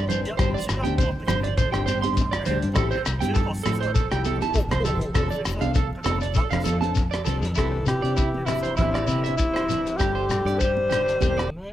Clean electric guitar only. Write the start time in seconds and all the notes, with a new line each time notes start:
0.09 C5
0.37 C5
0.54 D5
0.84 G5
0.98 C5
1.28 C5
1.43 D5
1.57 C5
1.72 G5
1.86 C5
2.02 C6
2.31 D5
2.46 C5
2.75 A4
2.91 C5
3.21 G5
3.34 A4
3.63 A4
3.80 C5
3.94 A4
4.12 G5
4.26 A4
4.42 A5
4.72 C5
4.85 A4
5.14 A4
5.30 D5
5.61 F5
5.76 A4
6.04 A4
6.22 D5
6.36 A4
6.51 F5
6.64 A4
6.81 A5
7.11 D5
7.25 A4
7.56 E4
7.72 muted clean electric guitar stroke
8.02 D5
8.17 E4
8.46 E4
8.63 C5
8.77 E4
8.94 D5
9.08 E4
9.24 E5
9.54 C5
9.69 E4
9.99 G4
10.15 C5
10.46 D5
10.59 G4
10.90 G4
11.06 muted clean electric guitar stroke
11.22 G4
11.38 D5